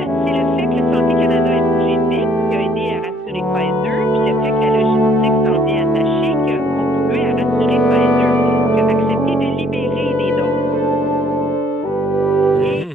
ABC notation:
X:1
M:3/4
L:1/16
Q:1/4=57
K:D
V:1 name="Cornet"
E8 G2 A2 | B4 A4 F4- | F4 d6- d z | B4 A2 A2 B4 |]
V:2 name="French horn section"
G12 | F12 | A12 | =c8 B4 |]
V:3 name="Euphonium"
C2 B,6 A,3 z | F,2 A,6 E3 D | C2 B,6 A,2 C z | D8 G4 |]
V:4 name="Trombone"
A,8- A,3 z | A,12 | A,12- | A,6- A, z G,4 |]
V:5 name="Tuba" clef=bass
E,,8- E,,3 z | D,,12 | F,,,12- | F,,,6- F,,, z G,,,4 |]